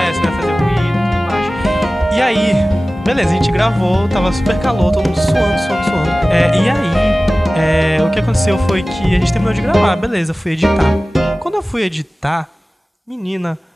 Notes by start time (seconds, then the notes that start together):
Already playing: F2 C3 D#3 G#3 C4 F4 C5
0.06 C5, high conga
0.15 F2
0.24 A#4, high conga
0.33 D#2
0.41 F2 D#3 G#3 C4 F4 G#4
0.59 A#1 G4, muted steel-string acoustic guitar stroke, high conga, low conga
0.68 A#1
0.76 G#3 C#4 F4, high conga, low conga
0.94 F3 G#3 C#4 F4, high conga
1.12 F2 F4
1.29 F1 C3 D#3 G#3 C4 F4 G#4, high conga
1.47 A#4, high conga
1.56 F1
1.65 D#4 C5, high conga
1.74 D#2
1.82 F1 D#3 G#3 C4 F4 A#4 D#5, high conga
2.00 D#2, muted steel-string acoustic guitar stroke, high conga
2.09 D#2
2.17 G3 C#4 G4, high conga
2.35 D#3 G3 C#4 D#4 G4, high conga
2.53 E2 D#4, high conga
2.70 F2 C3 D#3 G#3 C4 F4, high conga
2.88 C5, high conga
2.97 F2
3.06 high conga
3.14 D#2
3.23 F2 D#3 G#3 C4 F4 G#4
3.41 A#1, muted steel-string acoustic guitar stroke, high conga, low conga
3.50 A#1
3.57 G#3 C#4 F4, high conga
3.75 F3 G#3 C#4 F4, high conga
3.93 F2 F4, high conga
4.10 F1 C3 D#3 G#3 C4 F4, high conga
4.29 high conga
4.38 F1
4.46 D#4, high conga
4.55 D#2
4.63 A#1 D#3 G#3 C4 F4 D#5, high conga
4.81 D#2, muted steel-string acoustic guitar stroke, high conga
4.90 D#2, high conga
4.98 G3 C#4 G4
5.05 low conga
5.16 D#3 G3 C#4 D#4 G4, low conga
5.28 low conga
5.34 C2 D#4 D#5 G5
5.40 low conga
5.51 F2 C3 D#3 G#3 C4 F4, high conga
5.70 C5 F5, high conga
5.78 F2
5.87 high conga
5.96 D#2
6.04 C2 D#3 G#3 C4 F4 G#4 C#5 F5
6.22 A#1 A#4 D#5, muted steel-string acoustic guitar stroke, high conga, low conga
6.31 A#1
6.39 G#3 C#4 F4, high conga, low conga
6.56 F3 G#3 C#4 F4 A#4 C#5, high conga
6.75 F2 F4
6.92 F1 C3 D#3 G#3 C4 F4 C5 D#5, high conga
7.10 high conga
7.19 F1
7.28 D#4 G#4 C5, high conga
7.37 D#2
7.45 C#2 D#3 G#3 C4 F4 G4 A#4 D#5, high conga
7.63 D#2, muted steel-string acoustic guitar stroke, high conga
7.72 D#2
7.80 G3 C#4 G4, high conga
7.98 D#3 G3 C#4 D#4 G4, high conga
8.16 A#1 D#4
8.33 F2 C3 D#3 G#3 C4 F4, high conga
8.51 C5, high conga
8.60 F2
8.69 high conga
8.77 D#2
8.86 F2 D#3 G#3 C4 F4 G#4
9.03 A#1, muted steel-string acoustic guitar stroke, high conga, low conga
9.13 A#1
9.21 G#3 C#4 F4, high conga, low conga
9.39 F3 G#3 C#4 F4, high conga
9.57 G1 F4, high conga
9.74 F2 F3 G#3 C4 D#4 F4 G#4 C5, high conga
10.62 D#2 A#3 C#4 D#4 G4 A#4, high conga
10.80 D#2 A#3 C#4 D#4 G4 A#4, high conga
11.15 F1 F2 C3 D#3 G#3 C4 F4 C5 D#5, low conga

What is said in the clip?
é, senão ia fazer ruído e tudo mais. E aí, beleza, a gente gravou, tava super calor, todo mundo suando, suando, suando. É, e aí, é, o que aconteceu foi que a gente terminou de gravar, beleza, fui editar. Quando eu fui editar, menina,